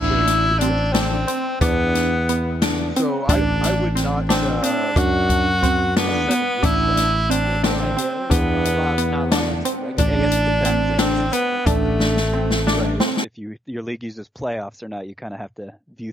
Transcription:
Already playing: A1 D4 E4
0.27 snare, closed hi-hat
0.58 C4 D4, closed hi-hat
0.93 C4 D4, snare, closed hi-hat
1.27 C4, closed hi-hat
1.61 E2 B3 D4, kick, closed hi-hat
1.95 snare, closed hi-hat
2.29 B3, closed hi-hat
2.62 D4, snare, closed hi-hat
2.96 C4, closed hi-hat
3.28 A1 D4, kick, closed hi-hat
3.64 snare, closed hi-hat
3.95 C4, snare, closed hi-hat
4.29 C4 D4, snare, closed hi-hat
4.62 C4 D4, closed hi-hat
4.96 F#2 D4 F#4, kick, closed hi-hat
5.29 kick, closed hi-hat
5.63 C4, kick, closed hi-hat
5.97 B3 D4, snare, closed hi-hat
6.29 B3, closed hi-hat
6.63 A1 D4 E4, kick, closed hi-hat
6.97 snare, closed hi-hat
7.30 C4 D4, closed hi-hat
7.63 C4 D4, snare, closed hi-hat
7.97 C4, closed hi-hat
8.30 E2 B3 D4, kick, closed hi-hat
8.65 closed hi-hat
8.98 B3, closed hi-hat
9.32 D4, snare, closed hi-hat
9.65 C4, closed hi-hat
9.98 A1 D4, kick, closed hi-hat
10.31 closed hi-hat
10.65 C4, closed hi-hat
10.99 C4 D4, snare, closed hi-hat
11.33 B3, closed hi-hat
11.66 A1 A3 D4, kick, closed hi-hat
12.00 snare
12.17 snare
12.33 C4
12.51 snare
12.67 D4, snare
13.00 C4, snare
13.17 snare

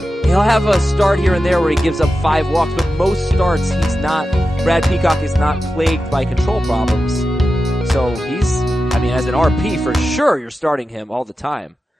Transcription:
Already playing: C#3 G#3 C#4 F4 G#4 C#5 F5 C#6
0.03 A#4
0.23 C#2 C#3 G#4, kick
0.28 G#4
0.49 C#4, tambourine
0.53 G#4
0.74 C#2 F4, kick, clap
0.78 G#4
1.00 G#4, tambourine
1.18 F4
1.26 G#3, kick
1.51 F4, tambourine
1.76 C#4, kick, clap
2.01 F#1 F#2 A#4 F#5, kick, tambourine, crash
2.27 F#2 F#4
2.32 F#4
2.53 A#3, tambourine
2.78 F#1 C#4, kick, clap
2.82 A#4
3.04 F#4, tambourine
3.30 F#1 F#3 A#4, kick
3.55 C#4, tambourine
3.71 C#5
3.81 A#3, kick, clap
4.07 C#4 C#5, tambourine
4.32 F#1 F#2 F#4 A#4, kick
4.57 A#3 C#5, tambourine
4.83 F#1 C#4, kick, clap
5.10 F#4, clap, tambourine
5.35 F#3, kick
5.60 C#4, tambourine
5.86 A#3, kick, clap
6.12 A#1 C#4, tambourine
6.37 B1 B2 B3 F#4 D#5 D#6, kick
6.63 B3, tambourine
6.89 B1 D#4 G#4, kick, clap
7.15 F#4, tambourine
7.40 B1 F#3 G#4, kick
7.65 D#4, tambourine
7.81 A#4
7.90 B3, kick, clap
8.15 D#4 G#4, tambourine
8.42 B1 B2 F#4, kick
8.67 B3, tambourine
8.92 B1 D#4, kick, clap
8.96 F#4
9.18 F#4, tambourine
9.35 D#4
9.44 F#3, kick
9.69 D#4, tambourine
9.95 B3, kick, clap

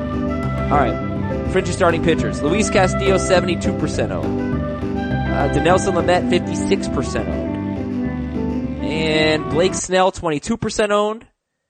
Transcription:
0.00 D5
0.13 D2 B3 D4 G4, high conga, short guiro
0.28 E5, short guiro
0.43 C2, high conga, long guiro
0.57 G4, high conga
0.72 C4 E4 G4, low conga, short guiro
0.86 E4, short guiro
1.00 G2 E4, long guiro
1.16 low conga
1.22 A4
1.30 D2 C4 E4 G4, short guiro
1.45 low conga, short guiro
1.60 G1, cowbell, high conga, long guiro
1.89 B3 D4 G4, cowbell, high conga, short guiro
2.03 B4, high conga, short guiro
2.18 D2 D5, cowbell, low conga, long guiro
2.33 D5, high conga
2.47 D2 B3 D4 G4, cowbell, high conga, low timbale, short guiro
2.62 E5, high conga, short guiro
2.77 C2, cowbell, high conga, long guiro
3.06 C4 E4 G4, cowbell, high conga, short guiro
3.21 short guiro
3.35 G2, cowbell, low conga, long guiro
3.50 high conga
3.64 G2 C4 E4 G4, cowbell, high conga, low conga, low timbale, short guiro
3.79 high conga, short guiro
3.93 G1, cowbell, high conga, long guiro
4.23 B3 D4 G4, cowbell, high conga, short guiro
4.38 B4, short guiro
4.52 D2 D5, cowbell, low conga, long guiro
4.67 high conga
4.81 D2 B3 D4 G4, cowbell, high conga, low timbale, short guiro
4.96 G5, short guiro
5.10 C2, cowbell, high conga, high timbale, long guiro
5.25 E4, high timbale
5.40 C4 E4 G4, cowbell, high conga, high timbale, short guiro
5.55 G4, high conga, low timbale, short guiro
5.69 G2 E4, cowbell, low conga, low timbale, long guiro
5.84 high conga, low timbale
5.92 E4
5.99 G2 C4 E4 F#4 G4, cowbell, high conga, low timbale, short guiro
6.14 B3, low timbale, short guiro
6.28 G2, high conga, long guiro
6.44 D4
6.58 B3 D4 G4, high conga, short guiro
6.73 E4, short guiro
6.87 D2, high conga, long guiro
7.02 D2 F#4
7.16 D2 B3 D4 G4, high conga, short guiro
7.31 E4, short guiro
7.46 G2 D4, high conga, long guiro
7.76 B3 C4 D4 G4, high conga, short guiro
7.90 B3, short guiro
8.05 D2, high conga, long guiro
8.20 D2
8.34 D2 B3 D4 A4, high conga, short guiro
8.49 C4, short guiro
8.64 D2, high conga, long guiro
8.79 D4
8.93 A3 D4 F#4, high conga, short guiro
9.07 E4, short guiro
9.22 A1, high conga, long guiro
9.37 A1 F#4
9.51 A1 A3 D4 F#4 G4, high conga, short guiro
9.66 E4, short guiro

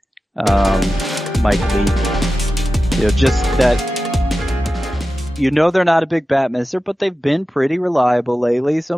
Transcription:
0.46 D#1 D#3 F3 A#3 D4 F4 G4, kick, closed hi-hat
0.56 snare
0.62 A#3 D4 F4, closed hi-hat
0.66 G4, snare
0.74 cross-stick, closed hi-hat
0.82 snare, closed hi-hat
0.92 snare
1.00 snare, closed hi-hat
1.04 snare, closed hi-hat
1.09 snare, closed hi-hat
1.13 snare, closed hi-hat
1.17 closed hi-hat
1.26 cross-stick, closed hi-hat
1.35 D#1, kick, closed hi-hat
1.51 snare, closed hi-hat
1.59 A#3 D4 F4 G4, kick
1.68 A#3 D4 F4 G4, closed hi-hat
1.85 A#3 D4 F4 G4, kick, closed hi-hat
1.96 snare
2.02 A#3 D4 F4 G4, snare, closed hi-hat
2.13 D#1, snare
2.22 snare, closed hi-hat, open hi-hat
2.31 closed hi-hat
2.40 closed hi-hat, open hi-hat
2.48 closed hi-hat
2.57 closed hi-hat
2.66 closed hi-hat
2.74 kick, closed hi-hat
2.83 closed hi-hat
2.92 snare, closed hi-hat
3.00 kick, closed hi-hat
3.09 D#2, closed hi-hat
3.24 F#1 F3 A#3 C#4 F4 G#4 F#5, kick, closed hi-hat
3.35 snare
3.40 A#3 C#4, snare, closed hi-hat
3.45 F3 G#4
3.53 cross-stick, closed hi-hat
3.61 snare, closed hi-hat
3.70 snare
3.78 F5, closed hi-hat
3.88 closed hi-hat
3.96 closed hi-hat
4.05 cross-stick, closed hi-hat
4.14 F#1, kick, closed hi-hat
4.31 snare, closed hi-hat
4.38 A#3 C#4 F4 G#4, kick
4.47 C#2 D#3 C4 C#4 D#4 F4 G#4 C5, closed hi-hat
4.64 C4 D#4 F4 G#4, kick, closed hi-hat
4.73 snare
4.82 C4 D#4 F4 G#4, snare, closed hi-hat
4.92 C#2, snare
5.01 snare, closed hi-hat, open hi-hat
5.10 closed hi-hat
5.18 closed hi-hat, open hi-hat
5.27 closed hi-hat
5.36 closed hi-hat
5.45 closed hi-hat
5.53 kick, closed hi-hat
5.63 closed hi-hat
5.70 snare, closed hi-hat
5.75 snare, closed hi-hat
5.79 kick, snare, closed hi-hat
5.84 snare, closed hi-hat
5.88 G#1, closed hi-hat

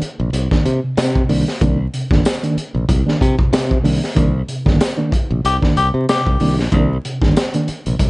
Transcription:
0.02 muted fingered electric bass stroke, closed hi-hat
0.20 A#1 C3
0.33 C2, closed hi-hat
0.51 D#3 A#3 D4, kick, snare
0.65 C3, closed hi-hat
0.84 C3
0.97 C3 A#3 D4, snare, closed hi-hat, tambourine
1.15 C3, kick
1.29 C2 D#3 A#3 D4, open hi-hat
1.48 snare
1.61 C2 D#3 A#3 D4, kick, closed hi-hat
1.94 C3, closed hi-hat
2.11 G1 D#3 A#3 D4, kick, snare
2.25 snare, closed hi-hat, tambourine
2.43 D#3 A#3 D4, closed hi-hat
2.57 muted fingered electric bass stroke, closed hi-hat
2.74 A#1 C3
2.89 C2, kick, closed hi-hat
3.06 D#3 A#3 D4, snare
3.21 C3, kick, closed hi-hat
3.39 C3, kick
3.53 C3 A#3 D4, snare, closed hi-hat, tambourine
3.70 C3, kick
3.83 C2 D#3 A#3 D4, open hi-hat
4.04 snare
4.15 C2 D#3 A#3 D4, kick, closed hi-hat
4.48 C3, closed hi-hat
4.65 G1 D#3 A#3 D4, kick, snare
4.81 snare, closed hi-hat, tambourine
4.97 D#3 A#3 D4
5.12 muted fingered electric bass stroke, kick, closed hi-hat
5.30 A#1 C3
5.45 C2 G4, closed hi-hat
5.61 D#3 A#3 D4, kick, snare
5.76 C2 G4, closed hi-hat
5.94 C3
6.09 C3 G4, snare, closed hi-hat, tambourine
6.27 C2, kick
6.40 C2 D#3 A#3 D4, open hi-hat
6.58 A#1 A#3 D4, snare
6.72 C2 D#3 A#3 D4, kick, closed hi-hat
7.05 C3, closed hi-hat
7.22 G1 D#3 A#3 D4, kick, snare
7.37 snare, closed hi-hat, tambourine
7.54 D#3 A#3 D4, closed hi-hat
7.68 muted fingered electric bass stroke, closed hi-hat
7.86 A#1 C3, closed hi-hat
7.99 C2, kick, closed hi-hat

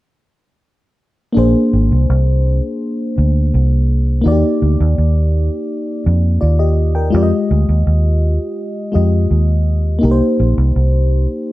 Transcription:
1.33 A#3 D4
1.37 A#1 G#4 C5
1.73 G#1
1.92 C2
2.10 C2
3.18 D2
3.54 C2
4.21 A#3 D#4
4.26 D#2 F#4 D5
4.32 G4
4.62 D2
4.80 D#2
4.98 D#2
6.06 F2
6.41 D#2 F4 D5
6.59 G4 D#5
6.95 A#4 G5
7.10 G#3 F4
7.14 F2 G4 D5
7.23 D#5
7.51 D2
7.69 D#2
7.87 D#2
8.92 F2 G#3 F4 G4 D#5
9.31 D#2
9.99 A#3 D#4
10.03 C2 G4 A#4
10.11 C5
10.40 A#1
10.58 C2
10.76 C2

